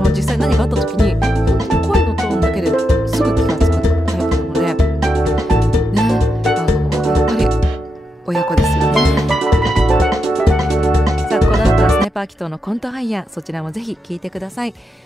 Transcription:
Already playing: D4 G4 B4
0.04 D2, kick, closed hi-hat, cowbell
0.28 cross-stick, closed hi-hat
0.40 D4 G4 A4, closed hi-hat
0.52 kick, cross-stick, closed hi-hat, cowbell
0.76 D4 G4 B4, closed hi-hat, cowbell
0.88 closed hi-hat
0.99 A1 E5, kick, closed hi-hat, cowbell
1.22 C4 E4 A4 G5, cross-stick, closed hi-hat
1.35 C4 E4 A4, closed hi-hat
1.47 C4 E4 A4, kick, closed hi-hat, cowbell
1.60 cross-stick
1.70 E2 C4 E4 A4 A5, closed hi-hat, cowbell
1.83 closed hi-hat
1.94 E2 A5, kick, closed hi-hat, cowbell
2.18 F#5, cross-stick, closed hi-hat
2.30 C4 E4 A4, closed hi-hat
2.42 E5, kick, closed hi-hat, cowbell
2.66 C4 E4 A4, closed hi-hat, cowbell
2.74 C5
2.78 closed hi-hat
2.89 A1 C5, kick, closed hi-hat, cowbell
3.13 C4 E4 A4, cross-stick, closed hi-hat
3.21 D5
3.25 C4 E4 A4, closed hi-hat
3.37 C4 E4 A4, kick, closed hi-hat, cowbell
3.49 cross-stick
3.60 E2 C4 E4 A4 E5, closed hi-hat, cowbell
3.70 E5, closed hi-hat
3.77 E5
3.83 E2 E5, kick, closed hi-hat, cowbell
3.91 E5
3.98 E5
4.06 E5, cross-stick, closed hi-hat
4.14 E5
4.19 C4 E4 A4 E5, closed hi-hat
4.31 kick, cross-stick, closed hi-hat, cowbell
4.55 C4 E4 A4, closed hi-hat, cowbell
4.68 closed hi-hat
4.79 D2 E5, kick, closed hi-hat, cowbell
5.02 D4 F#4 A4 G5, cross-stick, closed hi-hat
5.15 D4 F#4 A4, closed hi-hat
5.26 D4 F#4 A4, kick, closed hi-hat, cowbell
5.38 cross-stick
5.50 A1 D4 F#4 A4 A5, closed hi-hat, cowbell
5.62 closed hi-hat
5.73 A1, kick, closed hi-hat, cowbell
5.97 A5, cross-stick, closed hi-hat
6.09 D4 F#4 C5, closed hi-hat
6.21 kick, closed hi-hat, cowbell
6.44 D4 F#4 A4 F#5, closed hi-hat, cowbell
6.56 closed hi-hat
6.68 D2, kick, closed hi-hat, cowbell
6.92 D4 F#4 B4, cross-stick, closed hi-hat
7.04 D4 F#4 A4, closed hi-hat
7.15 D4 F#4 A4, kick, closed hi-hat, cowbell
7.28 cross-stick
7.39 A1 D4 F#4 A4, closed hi-hat
7.51 closed hi-hat
7.62 kick, crash
8.35 C5 A5
8.43 A5
8.50 A5
8.57 D2 A5, kick, crash, cowbell
8.64 A5
8.73 A5
8.81 D4 F#4 A4 A5, closed hi-hat
8.93 D4 F#4 A4 E5 C6, closed hi-hat
9.05 kick, closed hi-hat, cowbell
9.17 cross-stick
9.29 D5 B5, closed hi-hat
9.41 D4 F#4 A4, closed hi-hat
9.47 B5
9.52 A1 B5, kick, closed hi-hat, cowbell
9.62 B5, cross-stick
9.69 B5
9.76 A1 D4 F#4 A4 B5, closed hi-hat
9.88 D4 F#4 A4 C5 A5, closed hi-hat
10.00 A4 F#5, kick, closed hi-hat, cowbell
10.12 cross-stick
10.23 D4 F#4 A4, closed hi-hat
10.35 G4, closed hi-hat
10.40 E5
10.47 D2 A4 F#5, kick, closed hi-hat, cowbell
10.59 F#5, cross-stick
10.66 F#5
10.70 D4 F#4 A4 F#5, closed hi-hat
10.79 F#5
10.83 D4 F#4 A4, closed hi-hat
10.87 F#5
10.94 F#5, kick, closed hi-hat, cowbell
11.03 F#5
11.07 F#5, cross-stick
11.18 F#5, closed hi-hat
11.24 F#5
11.30 D4 F#4 A4 F#5, closed hi-hat
11.41 A1 E5, kick, closed hi-hat, cowbell
11.54 cross-stick
11.65 A1 D4 F#4 C5, closed hi-hat
11.78 D4 F#4 A4, closed hi-hat
11.87 D5, kick, closed hi-hat, cowbell

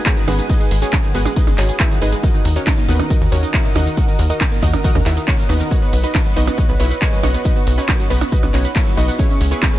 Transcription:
0.06 F#3 C#4 F#4 G#4 C#5, kick, clap, closed hi-hat, ride, maracas
0.17 D#3 D#4, maracas
0.28 G#1 G#3 B3 F#4 G#4 B4, open hi-hat, percussion blips
0.39 G#3 D#4, closed hi-hat, maracas
0.49 G#3 D#4 G#4 B4 D#5, kick, closed hi-hat, ride, maracas
0.60 G#3 G#4, maracas
0.71 G#1 G#3 G#4, open hi-hat
0.82 C#4 F#4 G#4 C#5, closed hi-hat, maracas
0.92 F#3, kick, clap, closed hi-hat, ride, percussion blips, maracas
1.04 D#3 G#4, maracas
1.15 G#1 G#3 B3 F#4 G#4 B4, open hi-hat
1.25 G#3 G#4, closed hi-hat, percussion blips, maracas
1.36 G#3 D#4 G#4 B4 D#5, kick, closed hi-hat, ride, maracas
1.47 G#1 G#3 G#4, percussion blips, maracas
1.58 G#1 G#3 C#4 F#4 G#4 C#5, clap, open hi-hat
1.69 G#4, closed hi-hat, maracas
1.80 F#3 E4 G#4 B4 E5, kick, clap, closed hi-hat, ride, maracas
1.90 D#3 G#4, maracas
2.01 G#1 G#3 D#4 G#4 B4 D#5, open hi-hat
2.12 G#3 G#4, closed hi-hat, maracas
2.23 D#3 D#4 F#4 A#4 D#5, kick, closed hi-hat, ride, maracas
2.34 D#3 D#4, maracas
2.45 D#2 D#3 D#4, open hi-hat
2.56 C#4 D#4 F#4 A#4 C#5, closed hi-hat, maracas
2.66 C#3 D#4, kick, clap, closed hi-hat, ride, percussion blips, maracas
2.77 A#2 D#4, maracas
2.89 D#2 D#3 B3 D#4 F#4 B4, open hi-hat
2.99 D#3 D#4, closed hi-hat, percussion blips, maracas
3.10 D#3 D#4 F#4 A#4 D#5, kick, closed hi-hat, ride, maracas
3.21 D#2 D#3 D#4, maracas
3.32 D#2 D#3 C#4 F#4 A#4 C#5, open hi-hat
3.43 D#4, closed hi-hat, maracas
3.54 C#3 E4 F#4 A#4 E5, kick, clap, closed hi-hat, ride, maracas
3.65 A#2 D#4, maracas
3.75 D#2 D#3 D#4 F#4 A#4 D#5, open hi-hat, percussion blips
3.86 D#3 D#4, closed hi-hat, maracas
3.97 D#3 F#4 A#4 D#5 F#5, kick, closed hi-hat, ride, maracas
4.08 D#3 A#4, maracas
4.19 D#2 D#3 A#4, open hi-hat
4.29 D#4 F#4 A#4 D#5, closed hi-hat, maracas
4.41 C#3 A#4, kick, clap, closed hi-hat, ride, percussion blips, maracas
4.52 A#2 A#4, maracas
4.62 D#2 D#3 D#4 F#4 A#4 D#5, kick, open hi-hat
4.73 D#3 A#4, closed hi-hat, percussion blips, maracas
4.84 D#3 F#4 A#4 D#5 F#5, kick, closed hi-hat, ride, maracas
4.95 D#2 D#3 A#4, percussion blips, maracas
5.06 D#2 D#3 E4 F#4 A#4 E5, clap, open hi-hat
5.17 D#4 A#4, closed hi-hat, maracas
5.28 C#3 C#4 F#4 A#4 C#5, kick, clap, closed hi-hat, ride, maracas
5.38 A#2 A#4, maracas
5.49 D#2 D#3 B3 D#4 F#4 B4, open hi-hat
5.60 D#3 A#4, closed hi-hat, maracas
5.71 B3 F#4 C#5 D#5 F#5, kick, closed hi-hat, ride, maracas
5.82 B3 B4, maracas
5.93 B1 B3 B4, open hi-hat
6.03 D#4 F#4 B4 D#5, closed hi-hat, maracas
6.15 A#3, kick, clap, closed hi-hat, ride, percussion blips, maracas
6.25 F#3 B4, maracas
6.36 B1 B3 D#4 F#4 B4 D#5, open hi-hat
6.47 B3 B4, closed hi-hat, percussion blips, maracas
6.58 B3 F#4 C#5 D#5 F#5, kick, closed hi-hat, ride, maracas
6.69 B1 B3 B4, maracas
6.79 B1 B3 E4 B4 C#5 E5, open hi-hat
6.90 B4, closed hi-hat, maracas
7.01 A#3 G#4 C#5 D#5 G#5, kick, clap, closed hi-hat, ride, maracas
7.12 F#3 B4, maracas
7.23 B1 B3 F#4 C#5 D#5 F#5, open hi-hat, percussion blips
7.34 B3 B4, closed hi-hat, maracas
7.45 B3 D#4 F#4 B4 D#5, kick, closed hi-hat, ride, maracas
7.56 B3 F#4, maracas
7.67 B1 B3 F#4, open hi-hat
7.78 C#4 D#4 F#4 B4 C#5, closed hi-hat, maracas
7.89 A#3 F#4, kick, clap, closed hi-hat, ride, percussion blips, maracas
7.99 F#3 F#4, maracas
8.10 B1 B3 D#4 F#4 B4, open hi-hat
8.21 B3 F#4, closed hi-hat, percussion blips, maracas
8.32 B3 D#4 F#4 B4 D#5, kick, closed hi-hat, ride, maracas
8.43 B1 B3 F#4, percussion blips, maracas
8.54 B1 B3 C#4 D#4 F#4 C#5, clap, open hi-hat
8.64 F#4 B4, closed hi-hat, maracas
8.75 A#3 E4 B4 C#5 E5, kick, clap, closed hi-hat, ride, maracas
8.86 F#3 F#4, maracas
8.97 B1 B3 D#4 F#4 B4 D#5, open hi-hat
9.08 B3 F#4, closed hi-hat, maracas
9.19 C#4 E4 G#4 C#5, kick, closed hi-hat, ride, maracas
9.30 C#4, maracas
9.40 C#2 C#4, open hi-hat
9.51 B3 E4 G#4 B4 C#5, closed hi-hat, maracas
9.62 B3 C#4, kick, clap, closed hi-hat, ride, percussion blips, maracas
9.73 G#3 C#4, maracas

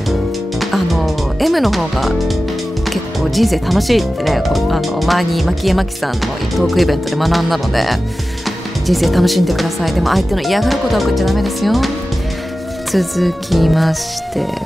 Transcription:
0.06 G1 G3 D4 F4 A#4, kick, closed hi-hat
0.34 closed hi-hat
0.52 A#1, closed hi-hat
0.61 snare, clap, closed hi-hat
0.81 D2
0.90 D2, kick, closed hi-hat
1.08 closed hi-hat
1.18 G1, kick, closed hi-hat
1.46 closed hi-hat
1.65 kick, closed hi-hat
1.74 A#1, snare, clap, closed hi-hat
1.93 A#1, kick, snare
2.02 F1 F3 C4 E4 A4, closed hi-hat
2.21 closed hi-hat
2.30 kick, closed hi-hat
2.48 snare
2.59 closed hi-hat
2.77 F1, kick, closed hi-hat
2.86 snare, clap, closed hi-hat
3.06 C2
3.15 C2, kick, closed hi-hat
3.33 closed hi-hat
3.43 kick, closed hi-hat
3.62 A1
3.71 G1, kick, closed hi-hat
3.89 F1, closed hi-hat
3.99 C2 C5, closed hi-hat, high tom
4.18 D5
4.27 A1 E5, closed hi-hat, mid tom
4.45 G#1 F5, closed hi-hat, floor tom
4.55 G1 G3 D4 F4 A#4, kick, closed hi-hat
4.84 closed hi-hat
5.02 A#1, closed hi-hat
5.11 snare, clap, closed hi-hat
5.30 D2
5.39 D2, kick, closed hi-hat
5.57 closed hi-hat
5.67 G1, kick, closed hi-hat
5.95 closed hi-hat
6.13 kick, closed hi-hat
6.22 A#1, snare, clap, closed hi-hat
6.41 A#1, kick, snare
6.51 F1 F3 C4 E4 A4, closed hi-hat
6.69 closed hi-hat
6.79 kick, closed hi-hat
7.07 closed hi-hat
7.25 F1, kick, closed hi-hat
7.35 snare, clap, closed hi-hat
7.54 C2
7.63 C2, kick, closed hi-hat
7.81 closed hi-hat
7.91 A1, kick, closed hi-hat
8.19 kick, closed hi-hat
8.38 closed hi-hat
8.46 snare, clap, closed hi-hat
8.65 snare
8.75 G1, kick, closed hi-hat
8.94 G#1, closed hi-hat
9.03 G1 G3 D4 F4 A#4, kick, closed hi-hat
9.32 closed hi-hat
9.50 A#1, closed hi-hat
9.59 snare, clap, closed hi-hat
9.78 D2
9.88 D2, kick, closed hi-hat
10.06 closed hi-hat
10.16 G1, kick, closed hi-hat
10.44 F5, closed hi-hat
10.62 D5, kick, closed hi-hat
10.71 A#1 C5, snare, clap, closed hi-hat
10.90 A#1 A#4, kick, snare
10.99 C2 G3 C4 E4 A#4, closed hi-hat
11.18 closed hi-hat
11.28 kick, closed hi-hat
11.46 snare
11.56 closed hi-hat
11.74 C2, kick, closed hi-hat
11.84 snare, clap, closed hi-hat
12.02 G1
12.12 G1, kick, closed hi-hat
12.30 closed hi-hat
13.52 F1 F3 C4 E4 A4, kick, closed hi-hat

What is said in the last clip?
あの M の方が 結構人生楽しいってねあの前に牧江真紀さんのトークイベントで学んだので人生楽しんでください。でも相手の嫌がることは送っちゃダメですよ。続きまして